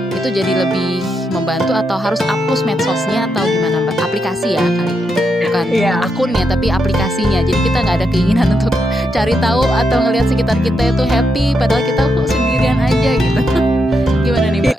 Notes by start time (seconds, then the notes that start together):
Already playing: C3 G3 C4 F4 C5
0.11 E4 G4 C5
0.41 C3 G4 A4
0.71 C4 A4
1.01 G3
1.31 E4
1.60 C3 C5
2.05 D5
2.19 D#3 A4 C5
2.48 D#4 C5
2.79 C3 A4 C5
3.08 A3 A4
3.37 D#3 A4
3.69 D#4
3.91 A4
3.98 A#2 G4 C5
4.43 D5
4.57 F3 F4 C5
4.86 D4 A#4
5.09 C5
5.15 A#2 A#4 D5
5.45 A#3 C5
5.63 A4
5.75 F3
6.05 D4
6.34 F1 F2 C5
6.65 F1
6.79 D5
6.94 F3 A4 C5
7.24 F1 C4 C5
7.53 C2 F2 A4 C5
7.83 A1 A3 A4
8.13 F3
8.43 C2 C3
8.72 C2 C3 C5 D5
9.17 D2 D5
9.31 E2 G3 C5
9.61 C2 E4 C5
9.90 C3 A4
10.20 C2 C4 A4
10.50 E2 G3
10.79 C2 E4
11.09 C2 C3 C5
11.39 C2
11.55 D5
11.69 D#3 A4 C5
11.98 C2 D#4 C5
12.28 C2 C3 A4 C5
12.58 A1 A3 A4
12.87 D#3 A4
13.17 A#1 D#4 G4
13.47 C2 C3 C5
13.92 C2 D5
14.06 D2 G3 C5
14.35 E2 E4 E5
14.65 C2 C3 D5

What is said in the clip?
itu jadi lebih membantu atau harus hapus medsosnya atau gimana Mbak? Aplikasi ya kali. Bukan Iya. akunnya tapi aplikasinya. Jadi kita nggak ada keinginan untuk cari tahu atau ngelihat sekitar kita itu happy padahal kita kok sendirian aja gitu. Gimana nih Mbak?